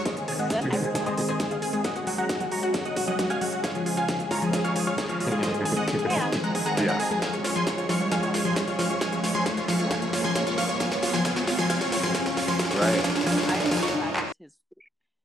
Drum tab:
HH |x-x-o-x-x-x-o-x-x-x-o---x-x-o-x-|x-x-o-x-x-x-o-x-x-x-o-x-x-x-o-x-|x-x-o-x-x-x-o-x-x-x-o-x-x-x-o-x-|x-x-o---x-x-o-x-x-x-o-x-x-x-o-x-|
CP |--------------------------------|--------------------------------|--------------------------------|--------------------------------|
SD |o-------o-------o-------o-------|o-------o-------o-------o-------|o-------o-------o-------o-------|o-------o-------o-------o-------|
BD |o-------o---o---o-------o-------|o-------o-------o---o---o-------|o-------o---o---o-------o-------|o-------o-------o---o---o-------|

HH |x-x-o---x-x-o-x-x-x-o-x-x-x-o-x-|x-x-o-x-x-x-o-x-x-x-o-x-x-x-o-x-|x-x-o---x-x-o-x-x-x-o---x-x-o-x-|x-x-o-x-x-x-o-x-x-x-o-x---------|
CP |--------------------------------|--------------------------------|--------------------------------|----------------------------x---|
SD |o---o---o---o---o---o---o---o---|o---o---o---o---o---o---o---o---|o-o-o-o-o-o-o-o-o-o-o-o-o-o-o-o-|oooooooooooooooooooooooo--------|
BD |o-------o---o---o-------o-------|o-------o-------o---o---o-------|o-------o---o---o-------o-------|o-------o-------o---o-----------|